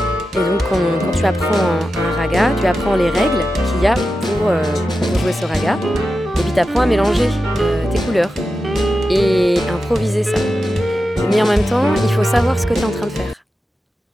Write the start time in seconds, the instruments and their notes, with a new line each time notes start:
Already playing: upright bass A#1, steel-string acoustic guitar G3 A#3 F4 A4, saxophone section A#3 F4 A4 D5
0.19 muted upright bass stroke, ride
0.33 upright bass C2, steel-string acoustic guitar C3 F3 A#3 D#4, saxophone section G3 D4 D#4 A#4, ride
0.59 saxophone section A#3 D#4 G4 C5, kick, ride
0.72 upright bass D#2, steel-string acoustic guitar C3 F3 A#3 D#4, hi-hat pedal
1.00 grand piano F#3 A3 C4 D#4 F4, ride
1.13 upright bass F2, steel-string acoustic guitar F3 A3 D#4 F#4, ride
1.40 saxophone section F#3 C4 D#4 A#4
1.53 steel-string acoustic guitar F3 A3 D#4 F#4, snare, hi-hat pedal, ride
1.81 ride
1.93 upright bass A#1, steel-string acoustic guitar A#2 A3 D4 G4, saxophone section F3 C4 D4 A#4, ride
2.34 steel-string acoustic guitar A#2 A3 D4 G4, grand piano G3 A3 C4 D4 F4, saxophone section D4 F4 C5, snare, hi-hat pedal, ride
2.38 saxophone section A3
2.61 ride
2.74 upright bass F1, steel-string acoustic guitar A#2 A3 D4, saxophone section F3 C4 D4 A#4, ride
2.79 steel-string acoustic guitar G4
3.15 steel-string acoustic guitar A#2 A3 D4 G4, saxophone section C4 F4 A4 D5, snare, hi-hat pedal, ride
3.41 ride
3.54 upright bass C2, steel-string acoustic guitar C3 G3, grand piano G3 A#3 C4 D#4 D5, saxophone section A#3 D#4 G4 C5, ride
3.59 steel-string acoustic guitar A#3 D#4
3.82 kick
3.94 upright bass F#2, steel-string acoustic guitar C3 G3, saxophone section G3 C4 D#4 A#4, snare, hi-hat pedal, ride
3.98 steel-string acoustic guitar A#3 D#4
4.22 saxophone section C4 D#4 F#4 A4, snare, ride
4.35 upright bass F2, steel-string acoustic guitar F3 A3 D#4 F#4
4.62 snare
4.75 steel-string acoustic guitar F3 A3 D#4 F#4, hi-hat pedal
4.88 snare
5.01 grand piano A#2 G3 A3 C4 D4 F4, snare
5.15 upright bass A#2, steel-string acoustic guitar A#2 A3 D4 G4, kick, crash
5.41 ride
5.54 upright bass G2, steel-string acoustic guitar A#2 A3 D4 G4, snare, hi-hat pedal, ride
5.82 grand piano G3 A3 C4 D4 F4, alto saxophone G#4, ride
5.94 upright bass D#2, steel-string acoustic guitar A#2 A3 D4 G4, saxophone section D3 A3 C4 G4, ride
6.00 alto saxophone A4
6.26 alto saxophone G4
6.34 upright bass D2, steel-string acoustic guitar A#2 A3 D4 G4, snare, hi-hat pedal, ride
6.40 alto saxophone F4
6.62 muted upright bass stroke, ride
6.67 alto saxophone D4
6.75 upright bass C2, steel-string acoustic guitar F3 G#3 D#4 G4, grand piano F3 G#3 C4 D#4 G4, ride
6.81 alto saxophone D#4
7.03 alto saxophone F4, snare
7.15 upright bass G#1, steel-string acoustic guitar F3 G#3 D#4 G4, snare, hi-hat pedal, ride
7.19 alto saxophone D#4
7.31 alto saxophone D4
7.42 saxophone section G#3 C4 D4 A#4, alto saxophone G4
7.54 upright bass A#1, steel-string acoustic guitar A#2 G#3 C4 D4, ride
7.59 alto saxophone G#4
7.83 grand piano F3 A#3 C4 D4 G4
7.96 upright bass D2, steel-string acoustic guitar A#2 G#3 C4 D4, snare, hi-hat pedal, ride
8.23 ride
8.36 upright bass D#2, steel-string acoustic guitar D#3 A3 D4 G4, grand piano F3 A3 A#3 D4 F4, ride
8.64 alto saxophone G#4
8.75 upright bass C2, steel-string acoustic guitar D#3 A3 D4 G4, snare, hi-hat pedal, ride
9.02 ride
9.15 upright bass A#1, steel-string acoustic guitar D#3 A3 D4 G4, ride
9.20 alto saxophone A#4
9.43 muted upright bass stroke
9.55 upright bass D2, steel-string acoustic guitar D#3 A3 D4 G4, saxophone section G3 D4 F4 A4, snare, hi-hat pedal, ride
9.83 ride
9.94 steel-string acoustic guitar A2 G3 C4 D#4, upright bass A2, ride
10.26 alto saxophone A4
10.36 upright bass G2, steel-string acoustic guitar A2 G3 C4 D#4, grand piano A3 C4 D#4 G4 A4, snare, hi-hat pedal, ride
10.62 snare, ride
10.75 upright bass F#2, steel-string acoustic guitar D3 C4 F#4 A#4, ride
10.81 alto saxophone A#4
11.16 upright bass A#2, steel-string acoustic guitar D3 C4 F#4 A#4, grand piano F#3 C4 D4 F4 A#4, saxophone section F#3 C4 D4 A#4, hi-hat pedal
11.30 snare
11.44 snare
11.55 upright bass G2, steel-string acoustic guitar G3 A#3 F4 A4, kick, crash
11.82 grand piano G3 A#3 D4 F4 A4, saxophone section G3 A#3 F4 A4
11.88 alto saxophone G4
11.96 upright bass A2, steel-string acoustic guitar G3 A#3 F4 A4, snare, hi-hat pedal, ride
12.22 saxophone section G3 A#3 F4 A#4, ride
12.36 upright bass F2, steel-string acoustic guitar G3 A#3 F4 A4, snare, ride
12.40 alto saxophone A#4
12.63 kick
12.75 upright bass D2, steel-string acoustic guitar G3 A#3 F4 A4, grand piano G3 A#3 D4 F4 A4, snare, hi-hat pedal, ride
13.03 ride
13.14 upright bass C2, steel-string acoustic guitar C3 A#3 D#4 F4, ride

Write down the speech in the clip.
Et donc, quand, quand, tu apprends un raga, tu apprends les règles qu'il y a pour, euh, pour jouer ce raga. Et puis, tu apprends à mélanger euh, tes couleurs et improviser ça. Mais en même temps, il faut savoir ce que tu es en train de faire